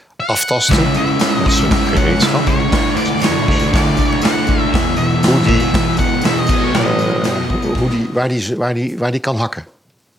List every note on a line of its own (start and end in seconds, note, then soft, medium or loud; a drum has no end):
0.20 0.71 F#5 loud
0.69 0.94 C#3 loud
0.69 0.95 G#3 loud
0.69 0.96 C#4 medium
0.69 0.96 E5 loud
0.69 kick loud
0.69 open hi-hat medium
0.73 snare loud
0.83 tambourine soft
0.94 1.17 C#3 medium
0.94 1.18 G#3 medium
0.94 1.19 C#4 medium
0.94 1.46 E5 medium
0.94 tambourine medium
1.07 tambourine soft
1.19 1.45 C#3 medium
1.19 1.45 G#3 medium
1.19 1.46 C#4 medium
1.19 snare loud
1.19 open hi-hat medium
1.19 tambourine medium
1.46 1.68 C#3 medium
1.46 1.69 G#3 medium
1.46 1.70 C#4 medium
1.46 1.97 E5 medium
1.46 kick medium
1.46 tambourine soft
1.58 tambourine medium
1.70 1.94 C#3 medium
1.70 1.95 G#3 loud
1.70 1.95 C#4 loud
1.70 kick loud
1.70 snare loud
1.70 open hi-hat medium
1.70 tambourine soft
1.83 tambourine soft
1.95 2.20 C#3 medium
1.95 2.21 G#3 medium
1.95 2.22 C#4 medium
1.95 2.22 F#5 medium
1.95 kick medium
1.95 tambourine medium
2.10 tambourine soft
2.21 2.44 C#3 medium
2.21 2.45 G#3 medium
2.21 2.45 C#4 loud
2.21 2.48 E5 loud
2.21 snare loud
2.21 open hi-hat medium
2.21 tambourine medium
2.34 tambourine soft
2.45 2.69 C#3 medium
2.45 2.70 G#3 loud
2.45 2.70 C#4 loud
2.45 2.97 C#5 medium
2.45 kick medium
2.45 tambourine medium
2.60 tambourine soft
2.70 2.94 D3 medium
2.70 2.95 A3 medium
2.70 2.95 D4 loud
2.70 kick loud
2.70 snare loud
2.70 open hi-hat medium
2.84 tambourine soft
2.95 3.20 D3 medium
2.95 3.22 A3 medium
2.95 3.22 D4 loud
2.95 3.23 D5 medium
2.95 tambourine medium
3.10 tambourine soft
3.21 3.46 D3 medium
3.21 3.47 A3 medium
3.21 3.48 D4 medium
3.21 3.73 C#5 medium
3.21 snare loud
3.21 open hi-hat medium
3.21 tambourine loud
3.46 3.71 D3 medium
3.46 3.72 A3 medium
3.46 3.73 D4 loud
3.46 kick medium
3.46 tambourine soft
3.59 tambourine medium
3.72 3.96 D3 loud
3.72 3.97 A3 medium
3.72 3.98 D4 loud
3.72 4.11 D5 loud
3.72 kick loud
3.72 snare loud
3.72 open hi-hat medium
3.72 tambourine soft
3.84 tambourine soft
3.97 4.20 D3 medium
3.97 4.21 A3 medium
3.97 4.22 D4 medium
3.97 kick medium
3.97 tambourine medium
4.11 4.25 C#5 loud
4.21 4.46 D3 medium
4.21 4.47 A3 medium
4.21 4.48 D4 medium
4.21 4.70 F#5 loud
4.21 snare loud
4.21 open hi-hat medium
4.21 tambourine medium
4.47 4.71 D3 medium
4.47 4.72 A3 loud
4.47 4.72 D4 medium
4.47 kick medium
4.47 tambourine medium
4.59 tambourine soft
4.72 4.96 E2 loud
4.72 4.98 B2 loud
4.72 4.98 E3 loud
4.72 4.97 E5 loud
4.72 kick loud
4.72 snare loud
4.72 open hi-hat medium
4.85 tambourine soft
4.96 5.22 E2 medium
4.96 5.23 B2 medium
4.96 5.24 E3 medium
4.96 5.46 E5 loud
4.96 tambourine medium
5.10 tambourine soft
5.23 5.46 E2 medium
5.23 5.47 B2 medium
5.23 5.47 E3 loud
5.23 snare loud
5.23 open hi-hat medium
5.23 tambourine medium
5.47 5.71 E2 medium
5.47 5.72 B2 medium
5.47 5.73 E3 loud
5.47 5.95 E5 medium
5.47 kick medium
5.47 tambourine soft
5.60 tambourine medium
5.72 5.97 E2 loud
5.72 5.98 B2 loud
5.72 5.99 E3 loud
5.72 kick loud
5.72 snare loud
5.72 open hi-hat medium
5.72 tambourine soft
5.84 tambourine soft
5.97 6.22 E2 medium
5.97 6.23 B2 medium
5.97 6.24 E3 medium
5.97 6.25 F#5 medium
5.97 kick medium
5.97 tambourine medium
6.10 tambourine soft
6.21 6.47 E2 medium
6.21 6.48 B2 medium
6.21 6.48 E3 medium
6.21 6.39 E5 medium
6.21 snare loud
6.21 open hi-hat medium
6.21 tambourine medium
6.34 tambourine soft
6.39 6.64 D#5 medium
6.47 6.71 B2 loud
6.47 6.72 F#3 loud
6.47 6.73 B3 loud
6.47 kick loud
6.47 tambourine medium
6.47 crash medium
6.60 6.76 C#5 medium
6.60 tambourine soft
6.72 6.95 B2 medium
6.72 6.97 F#3 loud
6.72 6.98 B3 loud
6.72 8.22 D#5 medium
6.72 snare loud
6.72 tambourine soft
6.86 tambourine soft
6.97 7.22 B2 medium
6.97 7.23 F#3 medium
6.97 7.23 B3 medium
6.97 tambourine medium
7.23 7.48 B2 medium
7.23 7.49 F#3 medium
7.23 7.50 B3 medium
7.23 snare loud
7.23 open hi-hat medium
7.23 tambourine medium
7.49 7.73 B2 medium
7.49 7.74 F#3 medium
7.49 7.75 B3 loud
7.49 kick medium
7.49 tambourine soft
7.62 tambourine medium
7.74 7.99 B2 medium
7.74 7.99 F#3 loud
7.74 8.00 B3 loud
7.74 kick loud
7.74 snare medium
7.87 snare medium
7.87 tambourine soft
8.00 8.23 B2 medium
8.00 8.25 F#3 medium
8.00 8.25 B3 medium
8.15 snare medium
8.25 8.49 B2 medium
8.25 8.50 F#3 medium
8.25 8.50 B3 medium
8.25 snare medium
8.25 tambourine medium
8.50 8.74 B2 medium
8.50 8.75 F#3 medium
8.50 8.75 B3 loud
8.50 snare medium
8.50 tambourine medium
8.64 snare loud